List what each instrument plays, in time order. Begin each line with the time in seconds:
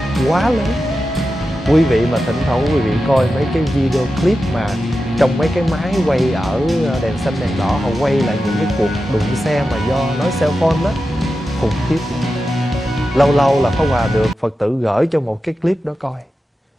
Already playing: overdriven electric guitar C#3 E3 A3 C#4 E4, clean electric guitar G#4, analog synth lead D#5
0.02 fingered electric bass C#2
0.14 overdriven electric guitar C#3 E3 A3 C#4 E4, clean electric guitar G#4, analog synth lead C#5, snare, open hi-hat, tambourine
0.40 fingered electric bass C#2, overdriven electric guitar C#3 E3 A3 C#4 E4, clean electric guitar G#4, kick
0.65 fingered electric bass G#1, overdriven electric guitar C#3 E3 A3 C#4 E4, clean electric guitar G#4, analog synth lead D#5, kick, open hi-hat
0.83 analog synth lead D#5
0.90 fingered electric bass C#2, overdriven electric guitar C#3 E3 A3 C#4 E4, clean electric guitar G#4, analog synth lead E5
1.15 fingered electric bass C#2, overdriven electric guitar C#3 E3 A3 C#4 E4, clean electric guitar G#4, snare, open hi-hat, tambourine
1.40 fingered electric bass G#1, overdriven electric guitar C#3 E3 A3 C#4 E4, clean electric guitar G#4
1.65 overdriven electric guitar E2 B2 E3 G#3 B3 G#4, fingered electric bass E2, clean electric guitar F#3 F#4, analog synth lead E5, kick, open hi-hat
1.90 overdriven electric guitar E2 B2 E3 G#3 B3 G#4, clean electric guitar F#3 F#4
2.03 fingered electric bass E2
2.16 overdriven electric guitar E2 B2 E3 G#3 B3 G#4, clean electric guitar F#3 F#4, analog synth lead D#5, snare, open hi-hat, tambourine
2.40 overdriven electric guitar E2 B2 E3 G#3 B3 G#4, fingered electric bass E2, clean electric guitar F#3 F#4, kick
2.65 overdriven electric guitar F#2 C#3 E3 A#3 C#4 F#4, fingered electric bass F#2, analog synth lead C#5, kick, snare
2.90 overdriven electric guitar F#2 C#3 E3 A#3 C#4 F#4, fingered electric bass A#2, high tom
3.16 overdriven electric guitar F#2 C#3 E3 A#3 C#4 F#4, fingered electric bass F#2, mid tom, tambourine
3.29 mid tom
3.41 fingered electric bass E2, overdriven electric guitar F#2 C#3 E3 A#3 C#4 F#4, floor tom
3.54 floor tom
3.65 overdriven electric guitar F#2 C#3 E3 A#3 C#4 F#4, fingered electric bass F#2, kick, closed hi-hat
3.90 overdriven electric guitar E3 A#3 C#4 F#4, closed hi-hat
4.05 fingered electric bass C#2
4.15 overdriven electric guitar F#2 C#3 E3 A#3 C#4 F#4, snare, closed hi-hat
4.42 fingered electric bass F#2, clean electric guitar E3 A#3 C#4 F#4, kick, closed hi-hat
4.68 fingered electric bass A#2, closed hi-hat
4.82 snare
4.92 overdriven electric guitar E3 A#3 C#4 F#4, kick, closed hi-hat
5.06 fingered electric bass A#2
5.16 overdriven electric guitar E3 A#3 C#4 F#4, snare, closed hi-hat
5.42 fingered electric bass F#2, overdriven electric guitar E3 A#3 C#4 F#4, kick, closed hi-hat
5.67 overdriven electric guitar F#2 C#3 E3 A#3 C#4 F#4, fingered electric bass F#3, kick, closed hi-hat
5.92 overdriven electric guitar E3 A#3 C#4 F#4, closed hi-hat
6.06 fingered electric bass E2
6.18 overdriven electric guitar F#2 C#3 E3 A#3 C#4 F#4, snare, closed hi-hat
6.43 fingered electric bass E2, clean electric guitar E3 A#3 C#4 F#4, kick, closed hi-hat
6.69 fingered electric bass A#2, closed hi-hat
6.83 snare
6.93 overdriven electric guitar E3 A#3 C#4 F#4, kick, closed hi-hat
7.06 fingered electric bass E2
7.18 overdriven electric guitar E3 A#3 C#4 F#4, snare
7.34 snare
7.43 fingered electric bass F#2, overdriven electric guitar E3 A#3 C#4 F#4, snare
7.58 snare
7.68 overdriven electric guitar G#2 D#3 G#3 B3 D#4 G#4, fingered electric bass G#2, clean electric guitar A#4, kick, open hi-hat
7.92 overdriven electric guitar G#3 B3 D#4 G#4, clean electric guitar A#4, open hi-hat
8.07 fingered electric bass G#2
8.17 clean electric guitar G#2 D#3 A#4, overdriven electric guitar G#3 B3 D#4 G#4, snare, open hi-hat
8.23 analog synth lead F#5
8.33 analog synth lead C#5
8.43 fingered electric bass G#2, overdriven electric guitar G#2 D#3 G#3 B3 D#4 G#4, clean electric guitar A#4, open hi-hat
8.47 analog synth lead F#5
8.59 analog synth lead F#5
8.68 overdriven electric guitar G#3 B3 D#4 G#4, clean electric guitar A#4, analog synth lead C#5, kick, open hi-hat
8.83 fingered electric bass G#2, analog synth lead F#5
8.94 overdriven electric guitar G#2 D#3 G#3 B3 D#4 G#4, clean electric guitar A#4, analog synth lead F#5, kick, open hi-hat
9.10 analog synth lead C#5
9.19 fingered electric bass G#2, overdriven electric guitar G#3 B3 D#4 G#4, clean electric guitar A#4, analog synth lead F#5, snare, open hi-hat
9.44 overdriven electric guitar G#3 B3 D#4 G#4, clean electric guitar A#4, analog synth lead F#5, open hi-hat
9.58 fingered electric bass D#2
9.69 fingered electric bass F#2, overdriven electric guitar F#3 B3 C#4 F#4, kick, open hi-hat
9.74 clean electric guitar B4
9.94 fingered electric bass B2, overdriven electric guitar B3 C#4 F#4, clean electric guitar B4, open hi-hat
10.20 overdriven electric guitar F#3 B3 C#4 F#4, snare, open hi-hat
10.24 clean electric guitar B4
10.33 fingered electric bass F#2
10.45 overdriven electric guitar F#3 B3 C#4 F#4, clean electric guitar B4, open hi-hat
10.70 fingered electric bass C#2, overdriven electric guitar F#3 B3 C#4 F#4, clean electric guitar B4, kick, open hi-hat
10.95 overdriven electric guitar F#3 B3 C#4 F#4, clean electric guitar B4, kick, open hi-hat
11.09 fingered electric bass D#2
11.21 overdriven electric guitar F#3 B3 C#4 F#4, clean electric guitar B4, snare, open hi-hat
11.45 fingered electric bass C#2, overdriven electric guitar B3 C#4 F#4, clean electric guitar B4, open hi-hat
11.71 fingered electric bass B1, overdriven electric guitar B2 F#3 B3 D#4 F#4, clean electric guitar D#3 B4, kick, open hi-hat
11.96 clean electric guitar F#3 B4, overdriven electric guitar B3 D#4 F#4, open hi-hat
12.10 fingered electric bass B2
12.21 clean electric guitar B2 D#3 B4, overdriven electric guitar F#3 B3 D#4 F#4, analog synth lead F#5, snare, open hi-hat
12.36 analog synth lead C#5
12.45 fingered electric bass B2, overdriven electric guitar B2 F#3 B3 D#4 F#4, clean electric guitar B4, analog synth lead F#5, open hi-hat
12.62 analog synth lead F#5
12.71 overdriven electric guitar F#3 B3 D#4 F#4, clean electric guitar B4, analog synth lead C#5, kick, open hi-hat
12.85 fingered electric bass B1, analog synth lead F#5
12.96 overdriven electric guitar B2 F#3 B3 D#4 F#4, clean electric guitar D#3 B4, analog synth lead F#5, kick, open hi-hat
13.11 analog synth lead C#5
13.22 fingered electric bass B2, overdriven electric guitar F#3 B3 D#4 F#4, clean electric guitar B4, analog synth lead F#5, snare, open hi-hat
13.47 clean electric guitar F#3 B4, overdriven electric guitar B3 D#4 F#4, analog synth lead F#5, open hi-hat
13.61 fingered electric bass F#2
13.72 fingered electric bass F#1, overdriven electric guitar F#2 C#3 F#3 B3 C#4 F#4, clean electric guitar B4, kick, open hi-hat
13.96 fingered electric bass B1, overdriven electric guitar F#3 B3 C#4 F#4, clean electric guitar B4, open hi-hat
14.22 overdriven electric guitar F#3 B3 C#4 F#4, clean electric guitar B4, snare, open hi-hat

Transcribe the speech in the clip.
quá lớn. Quý vị mà thỉnh thoảng quý vị coi mấy cái video clip mà trong mấy cái máy quay ở đèn xanh, đèn đỏ, họ quay lại những cái cuộc đụng xe mà do nói cell phone đó, khủng khiếp lắm. Lâu lâu là pháp hòa được phật tử gửi cho một cái clip đó coi.